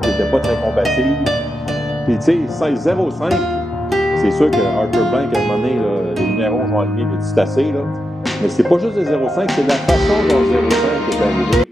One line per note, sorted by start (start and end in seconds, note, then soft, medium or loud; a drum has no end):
0.01 3.26 D2 soft
0.01 0.41 D5 medium
0.43 1.23 A#2 soft
0.43 0.85 D5 medium
0.83 1.64 D3 soft
0.83 1.26 D#5 medium
1.24 2.06 A#2 soft
1.24 1.37 D5 medium
1.66 3.26 D3 soft
1.66 2.86 D5 medium
2.07 2.88 A#2 soft
2.48 3.28 F3 soft
2.90 3.29 A#2 soft
3.31 6.56 D#2 soft
3.31 3.91 F4 medium
3.72 4.53 A#2 soft
3.92 4.50 G4 medium
4.13 4.94 D#3 soft
4.53 5.35 A#2 soft
4.53 4.92 F4 medium
4.93 6.56 D#3 soft
4.93 5.34 F4 medium
5.34 6.16 A#2 soft
5.34 6.20 G#4 medium
5.77 6.57 F3 soft
6.16 6.58 A#2 soft
6.16 9.01 D#4 medium
6.59 9.84 G#2 soft
7.00 7.81 D#3 soft
7.41 8.22 C4 soft
7.82 8.64 D#3 soft
8.23 9.05 C4 soft
8.23 snare soft
8.65 9.46 D#3 soft
8.65 9.03 C5 medium
9.06 9.86 C4 soft
9.06 9.25 D#5 medium
9.26 9.45 F5 soft
9.47 9.87 D#3 soft
9.47 9.85 G5 soft
9.47 snare medium
9.69 snare medium
9.88 10.46 D#2 medium
9.88 11.64 F3 soft
9.88 11.64 G3 medium
9.88 11.64 A#3 medium
9.88 11.64 D#4 medium
9.88 11.64 F4 medium
9.88 10.70 G4 medium
9.88 kick medium
9.88 closed hi-hat medium
9.88 crash medium
10.29 11.10 A#3 soft
10.29 closed hi-hat soft
10.50 11.07 D#2 medium
10.70 11.64 D#4 soft
10.70 11.49 A#4 medium
10.70 snare medium
10.70 closed hi-hat medium
11.11 11.50 D2 medium
11.11 11.64 A#3 soft
11.11 closed hi-hat medium
11.52 11.64 D#2 loud
11.52 11.64 D#3 medium
11.52 11.64 C5 medium
11.52 kick medium
11.52 closed hi-hat medium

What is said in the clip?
qui n'était pas très combative. Puis, tu sais, 0-5, c'est sûr que Arthur Blank, à un moment donné, les lumières rouges ont allumé, il a dit assez, là. Mais c'est pas juste le 0-5, c'est la façon dont le 0-5 est arrivé.